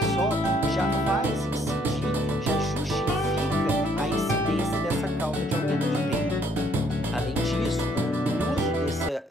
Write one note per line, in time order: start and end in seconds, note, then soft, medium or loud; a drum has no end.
0.00 0.54 A1 loud
0.00 0.60 A2 medium
0.00 0.43 G3 medium
0.00 0.43 C#4 medium
0.00 0.43 E4 medium
0.00 0.30 G4 loud
0.00 0.16 G4 medium
0.00 0.16 A4 medium
0.00 0.16 C#5 medium
0.00 0.16 G5 medium
0.00 pandeiro medium
0.18 0.29 A4 soft
0.18 0.30 C#5 soft
0.18 0.30 G5 soft
0.18 pandeiro soft
0.30 0.60 E4 medium
0.30 muted cavaquinho stroke soft
0.30 pandeiro medium
0.44 0.72 G3 medium
0.44 0.72 C#4 medium
0.44 0.73 E4 medium
0.44 0.76 A4 medium
0.44 0.76 C#5 medium
0.44 0.75 G5 medium
0.44 pandeiro medium
0.63 1.15 C#2 loud
0.63 1.22 E3 medium
0.63 1.51 E4 medium
0.63 pandeiro medium
0.79 1.04 G3 medium
0.79 1.05 C#4 medium
0.79 1.05 E4 medium
0.79 0.91 A4 soft
0.79 0.92 C#5 soft
0.79 0.92 G5 soft
0.79 pandeiro soft
0.92 1.07 G4 soft
0.92 1.07 A4 soft
0.92 1.06 C#5 medium
0.92 1.05 G5 medium
0.92 pandeiro medium
1.06 1.64 A3 medium
1.06 1.64 B3 medium
1.06 1.64 F#4 medium
1.06 1.23 A4 medium
1.06 1.22 C#5 medium
1.06 1.22 G5 medium
1.06 pandeiro medium
1.24 1.76 D2 loud
1.24 1.83 D3 medium
1.24 1.39 F#4 medium
1.24 1.39 A4 medium
1.24 1.39 B4 medium
1.24 1.39 D5 medium
1.24 pandeiro medium
1.40 1.53 A4 soft
1.40 1.53 B4 soft
1.40 1.53 D5 soft
1.40 pandeiro soft
1.52 muted cavaquinho stroke soft
1.52 pandeiro medium
1.67 1.95 A3 medium
1.67 1.95 B3 medium
1.67 1.95 F#4 medium
1.67 1.99 A4 medium
1.67 1.99 B4 medium
1.67 1.99 D5 medium
1.67 pandeiro medium
1.85 2.37 D2 medium
1.85 2.44 A2 medium
1.85 pandeiro medium
2.02 2.42 A3 medium
2.02 2.43 B3 medium
2.02 2.43 F#4 medium
2.02 2.14 A4 soft
2.02 2.15 B4 soft
2.02 2.15 D5 soft
2.02 pandeiro soft
2.14 2.30 F#4 soft
2.14 2.29 A4 medium
2.14 2.28 B4 soft
2.14 2.28 D5 medium
2.14 pandeiro medium
2.29 2.45 A4 medium
2.29 2.45 B4 medium
2.29 2.44 D5 medium
2.29 pandeiro medium
2.46 2.98 G1 medium
2.46 3.05 G3 medium
2.46 2.76 B3 medium
2.46 2.61 E4 medium
2.46 2.76 E4 medium
2.46 2.61 G4 medium
2.46 2.76 A4 medium
2.46 2.61 B4 medium
2.46 2.62 D5 medium
2.46 pandeiro medium
2.63 2.74 G4 soft
2.63 2.75 B4 soft
2.63 2.75 D5 medium
2.63 pandeiro soft
2.75 muted cavaquinho stroke soft
2.75 pandeiro medium
2.89 3.17 B3 medium
2.89 3.18 E4 medium
2.89 3.21 G4 medium
2.89 3.18 A4 medium
2.89 3.20 B4 medium
2.89 3.20 D5 medium
2.89 pandeiro medium
3.07 3.60 G1 loud
3.07 3.66 D3 medium
3.07 3.53 G4 medium
3.07 pandeiro medium
3.23 3.49 B3 medium
3.23 3.50 E4 medium
3.23 3.36 G4 soft
3.23 3.50 A4 medium
3.23 3.37 B4 soft
3.23 3.37 D5 soft
3.23 pandeiro soft
3.37 3.52 E4 soft
3.37 3.50 G4 soft
3.37 3.50 B4 medium
3.37 3.49 D5 medium
3.37 pandeiro medium
3.50 4.09 G3 medium
3.50 4.09 D4 medium
3.50 3.71 E4 medium
3.50 4.09 E4 medium
3.50 3.67 G4 medium
3.50 3.66 B4 medium
3.50 3.66 D5 medium
3.50 pandeiro medium
3.68 4.21 A1 loud
3.68 4.27 A2 medium
3.68 3.86 D4 medium
3.68 3.83 G4 medium
3.68 3.83 A4 medium
3.68 3.82 D5 medium
3.68 3.83 E5 medium
3.68 pandeiro medium
3.84 3.99 E4 medium
3.84 3.96 A4 soft
3.84 3.96 D5 medium
3.84 3.96 E5 soft
3.84 pandeiro soft
3.97 4.13 F#4 medium
3.97 muted cavaquinho stroke soft
3.97 pandeiro medium
4.10 4.39 G3 medium
4.10 4.40 D4 medium
4.10 4.40 E4 medium
4.10 4.28 A4 loud
4.10 4.43 A4 medium
4.10 4.42 D5 medium
4.10 4.42 E5 medium
4.10 pandeiro medium
4.29 4.82 A1 medium
4.29 4.88 E3 medium
4.29 4.48 G4 medium
4.29 pandeiro medium
4.44 4.87 G3 medium
4.44 4.87 D4 medium
4.44 4.87 E4 medium
4.44 4.58 A4 soft
4.44 4.58 D5 soft
4.44 4.58 E5 soft
4.44 pandeiro soft
4.58 4.73 G4 medium
4.58 4.73 A4 medium
4.58 4.71 D5 medium
4.58 4.72 E5 soft
4.58 pandeiro medium
4.72 4.89 A4 medium
4.72 4.88 D5 medium
4.72 4.89 E5 medium
4.72 pandeiro medium
4.90 5.43 D2 medium
4.90 5.49 D3 medium
4.90 5.20 F#3 medium
4.90 5.20 A3 medium
4.90 5.20 C#4 medium
4.90 5.05 D4 medium
4.90 5.05 A4 medium
4.90 5.05 C#5 medium
4.90 5.05 F#5 medium
4.90 pandeiro medium
5.06 5.19 A4 soft
5.06 5.19 C#5 soft
5.06 5.19 F#5 medium
5.06 pandeiro soft
5.20 muted cavaquinho stroke soft
5.20 pandeiro medium
5.33 5.62 F#3 medium
5.33 5.62 A3 medium
5.33 5.62 C#4 medium
5.33 5.65 A4 medium
5.33 5.65 C#5 medium
5.33 5.64 F#5 medium
5.33 pandeiro medium
5.51 6.10 A2 medium
5.51 6.04 D3 loud
5.51 5.65 A3 medium
5.51 pandeiro medium
5.63 5.75 G3 medium
5.68 5.94 F#3 medium
5.68 5.94 A3 medium
5.68 5.94 C#4 medium
5.68 5.80 A4 soft
5.68 5.81 C#5 soft
5.68 5.81 F#5 soft
5.68 pandeiro soft
5.74 5.83 A3 medium
5.81 5.97 B3 medium
5.81 5.96 D4 medium
5.81 5.95 A4 medium
5.81 5.95 C#5 medium
5.81 5.94 F#5 medium
5.81 pandeiro medium
5.95 6.07 F#3 medium
5.95 6.07 A3 medium
5.95 6.15 C#4 medium
5.95 6.07 C#4 medium
5.95 6.11 A4 medium
5.95 6.11 C#5 medium
5.95 6.10 F#5 medium
5.95 pandeiro medium
6.12 6.65 A1 loud
6.12 6.71 D3 medium
6.12 6.42 F#3 medium
6.12 6.42 A3 medium
6.12 6.42 C#4 medium
6.12 6.27 D4 medium
6.12 6.29 D4 medium
6.12 6.28 A4 medium
6.12 6.28 C#5 medium
6.12 6.28 F#5 medium
6.12 pandeiro medium
6.29 6.39 F#3 medium
6.29 6.41 A4 soft
6.29 6.41 C#5 soft
6.29 6.42 F#5 medium
6.29 pandeiro soft
6.42 muted cavaquinho stroke soft
6.42 pandeiro medium
6.56 6.83 F#3 medium
6.56 6.83 A3 medium
6.56 6.83 C#4 medium
6.56 6.88 A4 medium
6.56 6.87 C#5 medium
6.56 6.87 F#5 medium
6.56 pandeiro medium
6.74 7.00 D2 medium
6.74 7.32 A2 medium
6.74 pandeiro medium
6.90 7.30 F#3 medium
6.90 7.31 A3 medium
6.90 7.31 C#4 medium
6.90 7.02 A4 soft
6.90 7.03 C#5 soft
6.90 7.03 F#5 medium
6.90 pandeiro soft
7.03 7.17 A1 medium
7.03 7.18 D4 soft
7.03 7.18 A4 medium
7.03 7.18 C#5 medium
7.03 7.17 F#5 medium
7.03 pandeiro medium
7.18 7.32 B1 medium
7.18 7.34 A4 medium
7.18 7.33 C#5 medium
7.18 7.33 F#5 medium
7.18 pandeiro medium
7.35 7.87 B1 medium
7.35 7.93 B2 medium
7.35 7.97 E3 medium
7.35 7.46 F#3 medium
7.35 7.46 A3 medium
7.35 7.49 D4 medium
7.35 7.46 D4 medium
7.35 7.50 A4 medium
7.35 7.50 B4 medium
7.35 7.50 D5 medium
7.35 pandeiro medium
7.51 7.92 F#3 medium
7.51 7.92 A3 medium
7.51 7.92 D4 medium
7.51 7.64 A4 soft
7.51 7.64 B4 soft
7.51 7.64 D5 soft
7.51 pandeiro soft
7.64 muted cavaquinho stroke soft
7.64 pandeiro medium
7.78 8.10 A4 medium
7.78 8.09 B4 medium
7.78 8.09 D5 medium
7.78 pandeiro medium
7.96 8.54 F#2 medium
7.96 8.35 B2 medium
7.96 8.59 D3 medium
7.96 8.22 F#3 medium
7.96 8.22 A3 soft
7.96 8.22 D4 medium
7.96 pandeiro medium
8.13 8.25 A4 soft
8.13 8.26 B4 soft
8.13 8.26 D5 soft
8.13 pandeiro soft
8.25 8.54 F#3 medium
8.25 8.54 A3 medium
8.25 8.40 D4 soft
8.25 8.55 D4 medium
8.25 8.40 A4 medium
8.25 8.39 B4 medium
8.25 8.38 D5 medium
8.25 pandeiro medium
8.39 8.53 D#2 medium
8.39 8.55 A4 medium
8.39 8.55 B4 medium
8.39 8.55 D5 medium
8.39 pandeiro medium
8.57 9.09 E2 medium
8.57 9.09 E3 medium
8.57 8.67 B3 medium
8.57 8.71 D4 medium
8.57 8.67 D4 medium
8.57 8.71 G4 medium
8.57 8.67 G4 medium
8.57 8.71 B4 medium
8.57 8.72 E5 medium
8.57 pandeiro medium
8.74 9.09 B3 medium
8.74 9.09 D4 medium
8.74 9.09 G4 medium
8.74 8.85 G4 soft
8.74 8.85 B4 soft
8.74 8.85 E5 soft
8.74 pandeiro soft
8.86 muted cavaquinho stroke soft
8.86 pandeiro medium
9.00 9.09 G4 medium
9.00 9.09 B4 medium
9.00 9.09 E5 medium
9.00 pandeiro medium